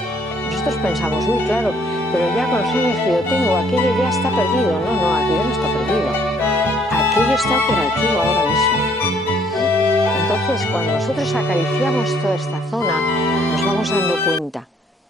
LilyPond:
<<
  \new Staff \with { instrumentName = "Violin" } { \time 3/4 \key d \major \tempo 4 = 113 d''8 fis''8 g''8 fis''8 a''8 fis''8 | g''4. g''8 fis''8 e''8 | fis''8 a''8 b''8 a''8 b''8 g''8 | a''4. a''8 g''8 fis''8 |
e''8 gis''8 a''8 gis''8 cis'''8 a''8 | fis''8 a''8 b''8 a''8 d'''8 b''8 | e''4 a''8 g''8 fis''8 e''8 | d''2~ d''8 r8 |
\key e \minor c'''8 b''8 c'''8 d'''8 e'''8 g'''8 | }
  \new Staff \with { instrumentName = "Viola" } { \time 3/4 \key d \major a'2 fis'4 | g'4 b'4 a'4~ | a'4 b'4 a'4 | fis'4 a'4 d''4 |
b'4 e''2 | d''4 b'4 a'4 | g'4 b'4 a'4 | fis'2~ fis'8 r8 |
\key e \minor a'4 g'2 | }
  \new Staff \with { instrumentName = "Violin" } { \time 3/4 \key d \major fis'2 fis'8 g'8 | a'2. | a'2 g'4 | fis'2. |
gis'8 gis'8 gis'8 gis'8 a'8 a'8 | a'8 a'8 a'8 a'8 a'8 a'8 | g'2 g'4 | fis'2~ fis'8 r8 |
\key e \minor g'2 g'4 | }
  \new Staff \with { instrumentName = "Cello" } { \clef bass \time 3/4 \key d \major d,2. | e,2. | fis,2. | d,2. |
d,8 d,8 d,8 d,8 cis,8 cis,8 | d,8 d,8 d,8 d,8 fis,8 fis,8 | g,2 a,4 | d2~ d8 r8 |
\key e \minor e,2. | }
>>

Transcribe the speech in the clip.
Nosotros pensamos, uy, claro, pero ya con los años que yo tengo, aquello ya está perdido. No, no, aquello no está perdido. Aquello está operativo ahora mismo. ¿eh? Entonces, cuando nosotros acariciamos toda esta zona, nos vamos dando cuenta